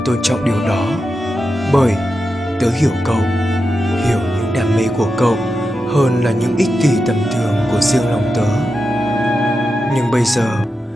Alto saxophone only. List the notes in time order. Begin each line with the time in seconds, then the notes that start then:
Already playing: D4
0.41 D4
1.18 D#4
2.72 D#4
4.23 F4
5.74 F4
7.23 D4
8.74 D4
10.28 D#4